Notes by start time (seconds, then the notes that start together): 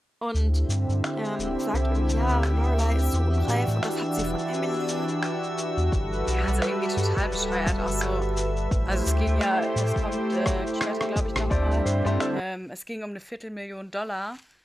0.33 D2 D3 C4 E4 G4 E5 E6, shaker
0.55 shaker
0.69 G2, shaker
0.89 G2, shaker
1.04 finger snap, shaker
1.25 shaker
1.39 D1, shaker
1.59 shaker
1.74 C2, shaker
1.95 shaker
2.09 shaker
2.28 D2, shaker
2.43 finger snap, shaker
2.64 shaker
2.79 shaker
2.99 shaker
3.13 E2 E3 D4 F#4, shaker
3.34 shaker
3.48 A2, shaker
3.68 A2, shaker
3.83 finger snap, shaker
4.03 shaker
4.18 E1, shaker
4.38 shaker
4.53 shaker
4.73 shaker
4.88 shaker
5.08 shaker
5.23 finger snap, shaker
5.43 shaker
5.58 shaker
5.77 E2, shaker
5.92 G1 G3 A4 B4, kick, shaker
6.13 shaker
6.27 B1, shaker
6.47 B1, shaker
6.62 finger snap, shaker
6.82 shaker
6.97 G2, shaker
7.17 kick, shaker
7.31 D1, shaker
7.52 shaker
7.67 kick, shaker
7.86 G1, shaker
8.01 finger snap, shaker
8.22 shaker
8.37 shaker
8.57 shaker
8.71 A1 A3 E4 G4 C5, kick, shaker
8.92 shaker
9.06 D2, shaker
9.26 D2, shaker
9.41 finger snap, shaker
9.62 shaker
9.76 A2, shaker
9.96 kick, shaker
10.12 shaker
10.32 shaker
10.46 kick, cross-stick, shaker
10.67 shaker
10.81 finger snap, cross-stick, shaker
11.01 cross-stick, shaker
11.16 kick, shaker
11.35 A1, cross-stick, shaker
11.50 D2 D3 G3 A3 C4 D4 E4 G4 C5 D5, kick, shaker
11.71 shaker
11.85 G2 C5, shaker
12.04 G2 A3 D4 E4 G4 C5, shaker
12.20 A4, finger snap, shaker